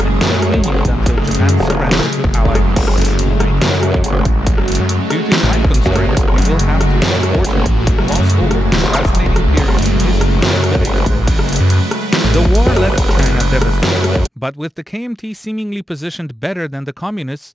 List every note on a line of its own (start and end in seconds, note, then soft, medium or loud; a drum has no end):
0.00 0.20 F#1 loud
0.00 14.28 C#3 medium
0.00 14.28 F#3 medium
0.00 14.28 G#3 medium
0.00 14.28 A3 medium
0.00 2.75 G#4 loud
0.21 0.62 F#2 loud
0.21 cross-stick medium
0.21 snare loud
0.21 closed hi-hat medium
0.42 cross-stick medium
0.42 closed hi-hat medium
0.54 kick loud
0.64 0.83 F#1 loud
0.64 closed hi-hat medium
0.85 1.16 A1 loud
0.85 kick medium
0.85 closed hi-hat medium
1.06 kick loud
1.06 closed hi-hat medium
1.18 1.37 F#1 loud
1.18 cross-stick medium
1.27 closed hi-hat soft
1.31 closed hi-hat medium
1.35 closed hi-hat medium
1.39 1.58 F#2 loud
1.49 closed hi-hat medium
1.60 2.01 E1 loud
1.70 cross-stick medium
1.70 closed hi-hat medium
1.91 snare loud
1.91 closed hi-hat medium
2.03 closed hi-hat soft
2.13 closed hi-hat medium
2.24 2.43 F#1 loud
2.24 kick loud
2.34 closed hi-hat medium
2.45 2.75 F#1 loud
2.45 kick medium
2.55 cross-stick medium
2.55 closed hi-hat medium
2.76 2.96 F#1 loud
2.76 9.56 F#4 medium
2.76 kick loud
2.76 closed hi-hat medium
2.76 crash medium
2.88 cross-stick medium
2.98 3.17 F#1 loud
2.98 closed hi-hat soft
3.02 closed hi-hat medium
3.05 closed hi-hat medium
3.19 3.60 F#1 loud
3.19 closed hi-hat medium
3.40 cross-stick medium
3.40 closed hi-hat medium
3.61 4.02 F#2 loud
3.61 cross-stick medium
3.61 snare loud
3.61 closed hi-hat medium
3.83 cross-stick medium
3.83 closed hi-hat medium
3.94 kick loud
4.04 4.24 F#1 loud
4.04 closed hi-hat medium
4.25 4.56 A1 loud
4.25 kick medium
4.25 closed hi-hat medium
4.47 kick loud
4.47 closed hi-hat medium
4.58 4.78 F#1 loud
4.58 cross-stick medium
4.68 closed hi-hat medium
4.72 closed hi-hat medium
4.75 closed hi-hat medium
4.79 4.99 F#2 loud
4.89 closed hi-hat medium
5.10 cross-stick medium
5.10 closed hi-hat medium
5.32 snare loud
5.32 closed hi-hat medium
5.43 5.84 A1 loud
5.53 closed hi-hat medium
5.64 kick loud
5.74 closed hi-hat medium
5.86 6.05 F#2 loud
5.86 kick medium
5.96 cross-stick medium
5.96 closed hi-hat medium
6.07 6.15 G#1 loud
6.17 6.37 F#1 loud
6.17 kick loud
6.17 closed hi-hat medium
6.28 cross-stick medium
6.38 6.58 F#1 loud
6.38 closed hi-hat soft
6.42 closed hi-hat medium
6.45 closed hi-hat medium
6.59 7.00 F#1 loud
6.59 closed hi-hat medium
6.81 cross-stick medium
6.81 closed hi-hat medium
7.02 7.43 F#2 loud
7.02 cross-stick medium
7.02 snare loud
7.02 closed hi-hat medium
7.23 cross-stick soft
7.23 closed hi-hat medium
7.35 kick loud
7.44 7.64 F#1 loud
7.44 closed hi-hat medium
7.66 7.97 A1 loud
7.66 kick medium
7.66 closed hi-hat medium
7.87 kick loud
7.87 closed hi-hat medium
7.99 8.18 F#1 loud
7.99 cross-stick medium
8.08 closed hi-hat soft
8.12 closed hi-hat medium
8.15 closed hi-hat medium
8.20 8.39 F#2 loud
8.30 closed hi-hat medium
8.41 8.82 F#1 medium
8.51 cross-stick medium
8.51 closed hi-hat medium
8.72 snare loud
8.72 closed hi-hat medium
8.84 9.03 F#1 loud
8.93 closed hi-hat medium
8.93 zap medium
9.05 9.46 E1 loud
9.05 kick loud
9.15 closed hi-hat medium
9.26 kick medium
9.36 cross-stick medium
9.36 closed hi-hat medium
9.47 9.56 C#2 loud
9.57 9.77 F#1 loud
9.57 14.28 B4 medium
9.57 kick loud
9.57 closed hi-hat medium
9.57 crash medium
9.69 cross-stick medium
9.79 9.98 F#1 loud
9.79 closed hi-hat soft
9.82 closed hi-hat medium
9.86 closed hi-hat medium
10.00 10.41 F#1 loud
10.00 closed hi-hat medium
10.00 crash soft
10.21 cross-stick medium
10.21 closed hi-hat medium
10.42 10.83 F#2 medium
10.42 cross-stick medium
10.42 snare loud
10.42 closed hi-hat medium
10.42 crash medium
10.64 cross-stick medium
10.64 closed hi-hat soft
10.75 kick loud
10.85 11.05 F#1 loud
10.85 closed hi-hat medium
10.85 crash soft
11.06 11.37 A1 loud
11.06 kick medium
11.06 closed hi-hat soft
11.27 kick loud
11.27 closed hi-hat medium
11.27 crash medium
11.39 11.58 F#1 loud
11.39 cross-stick medium
11.49 closed hi-hat soft
11.53 closed hi-hat medium
11.56 closed hi-hat medium
11.60 11.80 F#2 loud
11.70 closed hi-hat medium
11.70 crash soft
11.91 cross-stick medium
11.91 closed hi-hat medium
12.13 snare loud
12.13 closed hi-hat medium
12.13 crash medium
12.24 12.65 A1 loud
12.34 closed hi-hat medium
12.45 kick loud
12.55 closed hi-hat medium
12.55 crash soft
12.67 12.86 F#2 loud
12.67 kick medium
12.76 cross-stick medium
12.76 closed hi-hat soft
12.88 12.96 G#1 loud
12.98 13.17 F#1 loud
12.98 kick loud
12.98 closed hi-hat medium
12.98 crash medium
13.09 cross-stick medium
13.19 13.39 F#1 medium
13.19 closed hi-hat soft
13.23 closed hi-hat medium
13.26 closed hi-hat medium
13.40 13.81 F#1 loud
13.40 closed hi-hat medium
13.40 crash medium
13.62 cross-stick medium
13.62 closed hi-hat medium
13.83 14.24 F#2 loud
13.83 cross-stick medium
13.83 snare loud
13.83 closed hi-hat medium
13.83 crash medium
14.04 cross-stick medium
14.04 closed hi-hat medium
14.16 kick loud